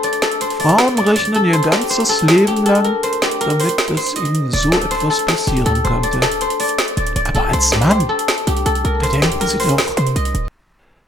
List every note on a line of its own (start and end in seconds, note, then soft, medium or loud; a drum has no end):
0.00 0.97 C4 medium
0.00 1.72 G4 medium
0.00 0.22 A4 medium
0.00 0.41 C5 medium
0.00 0.59 D5 loud
0.00 closed hi-hat medium
0.13 closed hi-hat medium
0.22 1.35 A4 medium
0.22 snare loud
0.22 closed hi-hat medium
0.32 closed hi-hat medium
0.41 1.53 C5 medium
0.41 closed hi-hat medium
0.50 closed hi-hat medium
0.60 0.97 D5 medium
0.60 open hi-hat medium
0.69 closed hi-hat medium
0.78 snare loud
0.78 closed hi-hat medium
0.88 closed hi-hat soft
0.97 1.16 D5 medium
0.97 closed hi-hat medium
1.06 closed hi-hat medium
1.16 3.01 D5 medium
1.16 closed hi-hat medium
1.25 closed hi-hat medium
1.35 2.09 A4 medium
1.35 closed hi-hat medium
1.53 1.90 C5 medium
1.53 closed hi-hat medium
1.63 closed hi-hat medium
1.72 2.47 G4 medium
1.72 snare loud
1.72 closed hi-hat medium
1.82 closed hi-hat medium
1.90 3.03 C5 medium
1.90 closed hi-hat medium
2.00 closed hi-hat medium
2.09 2.65 A4 medium
2.19 closed hi-hat medium
2.28 snare loud
2.28 closed hi-hat medium
2.38 closed hi-hat soft
2.47 3.22 G4 medium
2.47 closed hi-hat medium
2.56 closed hi-hat medium
2.66 2.91 A4 medium
2.66 closed hi-hat medium
2.75 closed hi-hat medium
2.85 3.40 A#4 medium
2.85 closed hi-hat medium
3.03 3.60 C5 medium
3.03 closed hi-hat medium
3.13 closed hi-hat medium
3.22 5.47 G4 medium
3.22 snare loud
3.22 closed hi-hat medium
3.31 closed hi-hat medium
3.41 4.79 A#4 medium
3.41 closed hi-hat medium
3.50 closed hi-hat medium
3.60 3.97 C5 medium
3.60 open hi-hat medium
3.69 closed hi-hat medium
3.78 snare loud
3.78 closed hi-hat medium
3.88 closed hi-hat soft
3.97 4.91 C5 medium
3.97 closed hi-hat medium
4.06 closed hi-hat medium
4.16 4.59 D#5 medium
4.16 closed hi-hat medium
4.25 closed hi-hat medium
4.35 closed hi-hat medium
4.53 5.07 D1 loud
4.53 6.03 D5 medium
4.53 closed hi-hat medium
4.63 closed hi-hat medium
4.72 5.09 A4 medium
4.72 snare loud
4.72 closed hi-hat medium
4.82 closed hi-hat medium
4.91 5.84 C5 medium
4.91 closed hi-hat medium
5.00 closed hi-hat medium
5.10 5.65 A4 medium
5.19 closed hi-hat medium
5.28 snare loud
5.28 closed hi-hat medium
5.38 closed hi-hat soft
5.47 5.65 D1 loud
5.47 7.72 G4 medium
5.47 closed hi-hat medium
5.57 closed hi-hat medium
5.66 5.84 D2 loud
5.66 6.22 A4 medium
5.66 closed hi-hat medium
5.75 closed hi-hat medium
5.84 6.48 D1 loud
5.84 6.41 C5 medium
5.84 closed hi-hat medium
6.03 6.60 D5 loud
6.03 closed hi-hat medium
6.13 closed hi-hat medium
6.22 7.35 A4 medium
6.22 snare loud
6.22 closed hi-hat medium
6.32 closed hi-hat medium
6.41 7.53 C5 medium
6.41 closed hi-hat medium
6.50 closed hi-hat medium
6.60 6.97 D5 medium
6.60 open hi-hat medium
6.69 closed hi-hat medium
6.78 snare loud
6.78 closed hi-hat medium
6.88 closed hi-hat soft
6.97 7.15 D1 loud
6.97 7.15 D5 medium
6.97 closed hi-hat medium
7.07 closed hi-hat medium
7.16 7.34 C1 loud
7.16 9.01 D5 medium
7.16 closed hi-hat medium
7.25 closed hi-hat medium
7.35 7.53 D1 loud
7.35 8.09 A4 medium
7.35 closed hi-hat medium
7.53 8.07 C2 loud
7.53 7.90 C5 medium
7.53 closed hi-hat medium
7.63 closed hi-hat medium
7.72 8.47 G4 medium
7.72 snare loud
7.72 closed hi-hat medium
7.82 closed hi-hat medium
7.90 9.03 C5 medium
7.90 closed hi-hat medium
8.00 closed hi-hat medium
8.09 8.65 A4 medium
8.19 closed hi-hat medium
8.28 snare loud
8.28 closed hi-hat medium
8.38 closed hi-hat soft
8.47 8.65 C2 loud
8.47 9.22 G4 medium
8.47 closed hi-hat medium
8.57 closed hi-hat medium
8.66 8.84 C2 loud
8.66 8.91 A4 medium
8.66 closed hi-hat medium
8.75 closed hi-hat medium
8.85 9.93 C2 loud
8.85 9.40 A#4 medium
8.85 closed hi-hat medium
9.03 9.59 C5 medium
9.03 closed hi-hat medium
9.13 closed hi-hat medium
9.22 10.48 G4 medium
9.22 snare loud
9.22 closed hi-hat medium
9.32 closed hi-hat medium
9.41 10.48 A#4 medium
9.41 closed hi-hat medium
9.50 closed hi-hat medium
9.60 9.96 C5 medium
9.60 open hi-hat medium
9.69 closed hi-hat medium
9.78 snare loud
9.78 closed hi-hat medium
9.88 closed hi-hat soft
9.97 10.15 C3 loud
9.97 10.48 C5 medium
9.97 closed hi-hat medium
10.07 closed hi-hat medium
10.16 10.34 C2 loud
10.16 10.48 D#5 medium
10.16 closed hi-hat medium
10.25 closed hi-hat medium
10.35 10.48 D1 loud
10.35 closed hi-hat medium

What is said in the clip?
Frauen rechnen ihr ganzes Leben lang damit, dass ihnen so etwas passieren könnte. Aber als Mann, da denken Sie doch.